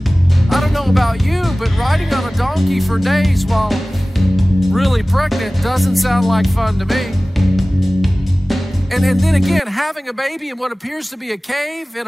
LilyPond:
<<
  \new Staff \with { instrumentName = "Fingered electric bass" } { \clef bass \time 7/8 \key ges \major \tempo 4 = 131 f,,8. bes,,8 ges,,16 r16 ges,16 r8 ges,,16 r16 bes,,16 r16 | ges,,8 ges,,8 r8 ges,,16 r16 ges,8 ges,,16 ges,8. | ges,,8 ges,,8 r8 ges,,16 r16 ges,8 ges,,16 ges,8. | ges,,8 ges,,8 r8 ges,,16 r16 ges,8 ges,,16 ges,8. |
ges,,8 ges,,8 r8 ges,,16 r16 ges,8 ges,,16 ges,8. | ges,,8 ges,,8 r8 ges,,16 r16 ges,8 ges,,16 ges,8. | }
  \new DrumStaff \with { instrumentName = "Drums" } \drummode { \time 7/8 <hh bd>8 <hh sn>8 <hh sn>8 hh8 <hh bd sn>8 <hh bd>8 <hh sn>8 | <cymc bd>8 hh8 <hh sn>8 hh8 hh8 hh8 hh8 | <hh bd>8 <hh sn>8 <hh sn>8 <hh sn>8 <hh bd sn>8 <hh bd>8 hh8 | <hh bd>8 hh8 <hh sn>8 <hh sn>8 hh8 hh8 hh8 |
<hh bd>8 hh8 <hh sn>8 hh8 <hh bd sn>8 <hh bd>8 hh8 | <hh bd>8 hh8 <hh sn>8 hh8 hh8 hh8 <hh sn>8 | }
>>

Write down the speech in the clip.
I don't know about you, but riding on a donkey for days while really pregnant doesn't sound like fun to me. And, and then again, having a baby in what appears to be a cave in